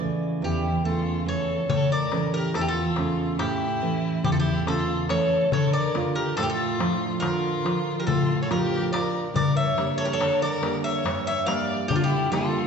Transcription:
Already playing: bouzouki D5
0.00 nylon-string guitar C#3 E3 A3
0.42 nylon-string guitar E2, violin E4, bouzouki G4
0.84 nylon-string guitar C#3 A3, violin F4, bouzouki A4
1.26 nylon-string guitar E3 A3 C#4, violin A4, bouzouki C#5
1.69 nylon-string guitar A2, violin A4, bouzouki C#5, darbuka dum
1.92 violin A#4, bouzouki D5
2.11 nylon-string guitar E3 A3 C#4, darbuka tek
2.34 violin G4, bouzouki A#4
2.54 nylon-string guitar E2, violin E4, bouzouki A4, darbuka tek
2.60 violin E4, bouzouki G4
2.69 violin F4, bouzouki A4
2.96 nylon-string guitar C#3 A3 C#4, darbuka tek
3.39 nylon-string guitar A2, violin E4, bouzouki G4, darbuka tek
3.82 nylon-string guitar E3 A3 C#4
4.24 nylon-string guitar E2, violin E4, bouzouki G4, darbuka dum
4.31 violin F4, bouzouki A4
4.38 violin E4, bouzouki G4
4.67 nylon-string guitar C#3 A3 C#4, violin F4, bouzouki A4, darbuka tek
4.88 darbuka tek
5.09 nylon-string guitar E3 A3 C#4, violin A4, bouzouki C#5, darbuka tek
5.52 nylon-string guitar D3, violin A4, bouzouki C#5, darbuka dum
5.73 violin A#4, bouzouki D5
5.94 nylon-string guitar A3 D4 F4, darbuka tek
6.16 violin G4, bouzouki A#4
6.37 nylon-string guitar A2, violin F4, bouzouki A4, darbuka tek
6.43 violin E4, bouzouki G4
6.50 violin F4, bouzouki A4
6.79 nylon-string guitar F3 D4 F4, darbuka tek
7.20 nylon-string guitar D3, violin F4, bouzouki A#4, darbuka tek
7.64 nylon-string guitar F3 D4 F4, darbuka tek
8.00 violin G4, bouzouki A#4
8.07 nylon-string guitar A2, violin F4, bouzouki A4, darbuka dum
8.42 violin A4, bouzouki C#5
8.50 nylon-string guitar F3 D4 F4, violin G4, bouzouki A#4, darbuka tek
8.72 darbuka tek
8.93 nylon-string guitar D4 F4, violin A#4, bouzouki D5, darbuka tek
9.34 nylon-string guitar G2, violin A#4, bouzouki D5, darbuka dum
9.57 violin C#5, bouzouki E5
9.77 nylon-string guitar G3 A#3 D4, darbuka tek
9.98 violin A4, bouzouki C#5
10.05 violin G4, bouzouki A#4
10.11 violin A4, bouzouki C#5
10.20 nylon-string guitar D3, darbuka tek
10.41 violin A#4, bouzouki D5
10.61 nylon-string guitar G3 A#3 D4, darbuka tek
10.84 violin C#5, bouzouki E5
11.04 nylon-string guitar G2, darbuka tek
11.26 violin C#5, bouzouki E5
11.46 nylon-string guitar G3 A#3 D4, violin D5, bouzouki F5, darbuka tek
11.88 nylon-string guitar D3, violin D4, bouzouki G4, darbuka dum
11.95 violin D4, bouzouki F4
12.04 violin E4, bouzouki G4
12.31 nylon-string guitar G3 A#3 D4, violin F4, bouzouki A4, darbuka tek
12.55 darbuka tek

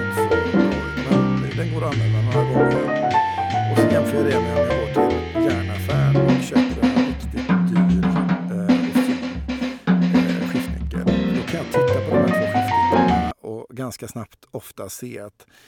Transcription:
Already playing: upright bass G2, upright piano G3 C4 D4 F4 A#4
0.17 upright piano A4, ride
0.31 upright bass F2, upright piano A#4, ride
0.45 snare
0.54 upright piano G3 C4 D4 F4, muted upright bass stroke
0.58 snare
0.71 upright bass D2, ride
0.97 snare, ride
1.11 upright bass C2, upright piano G3 C4 D4 G4, hi-hat pedal, ride
1.37 ride
1.51 upright bass A#1, ride
1.91 upright bass A1, hi-hat pedal, ride
2.31 upright bass C2, upright piano A4, hi-hat pedal, ride
2.54 upright piano A3 C4 D4 F#4
2.60 upright piano A#4
2.70 upright bass D2, ride
2.75 upright piano C5
2.88 upright piano D#5
2.96 ride
3.02 upright piano F#5
3.09 upright bass F#2, hi-hat pedal, ride
3.13 upright piano A5
3.38 upright piano G5
3.50 upright bass A2, hi-hat pedal, ride
3.54 upright piano F#5
3.76 upright piano A3 A#3 D4 F4 D#5, snare, ride
3.89 upright bass G2, upright piano D5, ride
4.17 upright piano F4
4.29 upright bass F2, hi-hat pedal, ride
4.33 upright piano A4
4.56 upright piano D5, ride
4.68 upright bass D2, upright piano C5, hi-hat pedal, ride
4.95 upright piano G#3 B3 D4 F#4 A4, muted upright bass stroke
5.09 upright bass E2, upright piano G#4, ride
5.35 upright piano E4
5.48 upright bass F#2, hi-hat pedal, ride
5.75 ride
5.89 upright bass C#2, hi-hat pedal, ride
6.14 upright piano F#3 G#3 C#4 F4, ride
6.28 upright bass D#2, snare
6.56 snare
6.69 kick, hi-hat pedal
6.82 snare
6.96 snare
7.09 kick
7.22 kick
7.36 snare
7.49 mid tom
7.76 mid tom
7.89 kick, hi-hat pedal
8.03 mid tom
8.16 mid tom
8.29 mid tom
8.69 snare
8.82 snare
8.95 snare
9.08 snare, hi-hat pedal
9.22 snare
9.35 kick
9.48 snare
9.61 snare
9.87 mid tom
10.01 snare
10.14 snare
10.28 snare, hi-hat pedal
10.41 snare
10.54 snare
10.67 kick
10.81 kick
10.94 mid tom
11.06 upright bass D#2, upright piano F3 G3 A#3 C4, kick, crash
11.33 snare
11.47 upright bass F2, hi-hat pedal, ride
11.60 upright bass D#2
11.73 upright bass C2, upright piano B4
11.87 upright bass G2, upright piano C5, hi-hat pedal, ride
12.11 upright piano F3 F#3 A#3 C4 D5
12.27 upright bass G#2, upright piano D#5, ride
12.40 snare
12.54 upright piano F#5, snare
12.67 upright bass F#2, ride
12.71 upright piano A#5
12.82 snare
12.90 upright piano F3 F#3 A#3 C4
12.95 upright piano G#5, snare
13.07 upright bass D#2, upright piano F#5, hi-hat pedal, ride

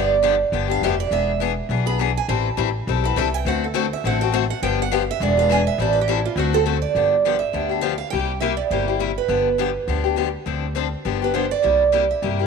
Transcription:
Already playing: upright bass G1, steel-string acoustic guitar D3 F3 B3 D4 G4
0.00 steel-string acoustic guitar D5
0.23 steel-string acoustic guitar D3 F3 B3 D4 G4
0.52 upright bass G1, steel-string acoustic guitar D3 F3 B3 D4 G4
0.68 steel-string acoustic guitar B3 D4 G4 F5
0.82 upright bass F1, steel-string acoustic guitar D3 F3 B3 D4 G4 E5
1.00 steel-string acoustic guitar D5
1.11 upright bass E1, steel-string acoustic guitar E3 B3 D4 G#4 E5
1.40 steel-string acoustic guitar E3 B3 D4 G#4
1.69 upright bass B1, steel-string acoustic guitar E3 B3 D4 G#4
1.86 steel-string acoustic guitar B3 D4 G#4 B5
1.99 steel-string acoustic guitar E3 B3 D4 G#4 A5
2.17 steel-string acoustic guitar G#5
2.28 upright bass A1, steel-string acoustic guitar E3 G3 C4 E4 A4 A5
2.57 upright bass A1, steel-string acoustic guitar E3 G3 C4 E4 A4
2.87 upright bass B1, steel-string acoustic guitar E3 G3 C4 E4 A4
3.04 steel-string acoustic guitar C4 E4 A4 B4
3.16 upright bass C2, steel-string acoustic guitar E3 G3 C4 E4 A4 E5
3.34 steel-string acoustic guitar G5
3.45 upright bass D2, steel-string acoustic guitar D3 A3 C4 F#4 A4 F#5
3.64 steel-string acoustic guitar A4
3.74 steel-string acoustic guitar D3 A3 C4 F#4 A4 C5
3.93 steel-string acoustic guitar E5
4.04 upright bass A1, steel-string acoustic guitar D3 A3 C4 F#4 A4 F#5
4.21 steel-string acoustic guitar C4 F#4 A4 G5
4.32 steel-string acoustic guitar D3 A3 C4 F#4 A4 A5
4.50 steel-string acoustic guitar F#5
4.62 upright bass G1, steel-string acoustic guitar D3 F3 B3 D4 G4 G5
4.82 steel-string acoustic guitar F#5
4.91 steel-string acoustic guitar D3 F3 B3 D4 G4 F5
5.11 steel-string acoustic guitar E5
5.20 upright bass E1, steel-string acoustic guitar E3 B3 D4 G#4 D5
5.37 steel-string acoustic guitar B3 D4 G#4 F5
5.49 steel-string acoustic guitar E3 B3 D4 G#4 G#5
5.67 steel-string acoustic guitar E5
5.78 upright bass A1, steel-string acoustic guitar E3 G3 C4 E4 A4 D5
5.93 steel-string acoustic guitar B4
6.01 steel-string acoustic guitar G4
6.08 steel-string acoustic guitar E3 G3 C4 E4 A4
6.25 steel-string acoustic guitar F4
6.36 upright bass D2, steel-string acoustic guitar D3 A3 C4 F#4 A4
6.53 steel-string acoustic guitar C4 F#4 A4 C5
6.66 steel-string acoustic guitar D3 A3 C4 F#4 A4
6.82 steel-string acoustic guitar D5
6.95 upright bass G1, steel-string acoustic guitar D3 F3 B3 D4 G4
7.25 steel-string acoustic guitar D3 F3 B3 D4 G4
7.39 steel-string acoustic guitar E5
7.53 upright bass D2, steel-string acoustic guitar D3 F3 B3 D4 G4
7.69 steel-string acoustic guitar B3 D4 G4
7.81 steel-string acoustic guitar D3 F3 B3 D4 G4 F5
7.98 steel-string acoustic guitar F5
8.10 upright bass C2, steel-string acoustic guitar C3 G3 A#3 E4 G4 G5
8.40 steel-string acoustic guitar C3 G3 A#3 E4 G4 E5
8.57 steel-string acoustic guitar D5
8.71 upright bass G1, steel-string acoustic guitar C3 G3 A#3 E4 G4 C5
8.87 steel-string acoustic guitar A#3 E4 G4
9.00 steel-string acoustic guitar C3 G3 A#3 E4 G4
9.18 steel-string acoustic guitar B4
9.28 upright bass G1, steel-string acoustic guitar D3 F3 B3 D4 G4
9.58 steel-string acoustic guitar D3 F3 B3 D4 G4
9.87 upright bass D2, steel-string acoustic guitar D3 F3 B3 D4 G4
10.04 steel-string acoustic guitar B3 D4 G4
10.16 steel-string acoustic guitar D3 F3 B3 D4 G4
10.46 upright bass D2, steel-string acoustic guitar D3 F3 C4 D4 A4
10.75 steel-string acoustic guitar D3 F3 C4 D4 A4
11.05 upright bass G1, steel-string acoustic guitar D3 F3 B3 D4 G4
11.22 steel-string acoustic guitar B3 D4 G4 B4
11.34 steel-string acoustic guitar D3 F3 B3 D4 G4 C5
11.51 steel-string acoustic guitar D5
11.62 upright bass C2, steel-string acoustic guitar C3 G3 A#3 E4 G4
11.92 steel-string acoustic guitar C3 G3 A#3 E4 G4
12.11 steel-string acoustic guitar E5
12.22 upright bass G2, steel-string acoustic guitar C3 G3 A#3 E4 G4
12.39 steel-string acoustic guitar A#3 E4 G4

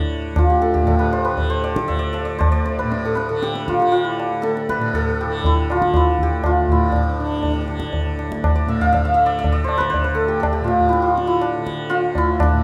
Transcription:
Already playing: tanpura D2 A2 D3, santur D4 E4 G4
0.32 tanpura D2
0.36 santur F4, tabla na, tabla ge
0.50 santur G4
0.62 santur A4, tabla te
0.74 santur G4, tabla ge
0.81 tanpura A2
0.87 santur A4, tabla tin, tabla ge
0.99 santur B4
1.12 santur C5, tabla na
1.25 santur B4
1.32 tanpura D3
1.38 tabla tin, tabla ge
1.50 santur C5
1.64 santur D5, tabla na
1.76 tabla ke
1.83 tanpura D3
1.88 santur E5, tabla tin, tabla ge
1.99 santur D5
2.13 santur E5, tabla na
2.25 santur D5
2.34 tanpura D2
2.39 santur C5, tabla na, tabla ge
2.52 santur D5
2.65 santur C5, tabla te
2.79 tanpura A2, santur B4, tabla ge
2.92 tabla te
3.05 santur A4
3.15 santur B4, tabla te
3.29 tanpura D3, santur A4
3.43 santur G4, tabla te
3.55 tabla te
3.68 santur F4, tabla ke
3.80 tanpura D3, santur G4, tabla te
3.92 santur F4, tabla tin
4.04 santur E4
4.20 tabla na
4.29 tanpura D2
4.42 santur A4, tabla te
4.57 tabla te
4.69 santur B4, tabla ke
4.78 tanpura A2, tabla te
4.94 santur A4, tabla tin, tabla ge
5.21 santur G4
5.26 tanpura D3
5.44 santur E4, tabla tin, tabla ge
5.70 santur F4, tabla na
5.74 tanpura D3
5.82 tabla ke
5.94 santur E4, tabla na, tabla ge
6.19 santur G4, tabla ge
6.23 tanpura D2
6.44 santur F4, tabla na, tabla ge
6.69 tanpura A2, santur E4, tabla ge
6.92 santur D4, tabla tin, tabla ge
7.03 santur D4
7.09 santur D4
7.13 santur D4
7.19 tanpura D3, santur D4
7.25 santur D4
7.32 santur D4
7.38 santur D4
7.43 santur D4, tabla tin, tabla ge
7.50 santur D4
7.61 santur D4
7.68 tanpura D3, tabla na
7.80 tabla ke
7.93 tabla tin, tabla ge
8.17 tanpura D2, tabla na
8.32 tabla ke
8.44 tabla na, tabla ge
8.55 santur D5
8.66 tanpura A2, santur E5, tabla te
8.81 santur F5, tabla ge
8.92 santur E5, tabla tin, tabla ge
9.05 santur F5
9.14 tanpura D3, santur E5
9.26 santur D5
9.39 santur E5
9.44 tabla tin, tabla ge
9.52 santur D5
9.63 tanpura D3, santur C5
9.69 tabla na
9.78 santur B4, tabla ke
9.90 santur C5
9.94 tabla tin, tabla ge
10.04 santur B4
10.12 tanpura D2, santur A4
10.28 santur G4
10.40 santur A4, tabla na, tabla ge
10.53 santur G4
10.61 tanpura A2, santur F4
10.68 tabla te
10.80 tabla ge
10.89 santur E4
10.93 tabla te
11.02 santur F4
11.07 tanpura D3
11.18 tabla te
11.27 santur E4
11.42 santur D4, tabla na
11.58 tanpura D3
11.67 tabla ke
11.90 santur F4, tabla te
12.03 tanpura D2
12.15 santur E4, tabla tin, tabla ge
12.40 santur D4, tabla na, tabla ge
12.52 tanpura A2

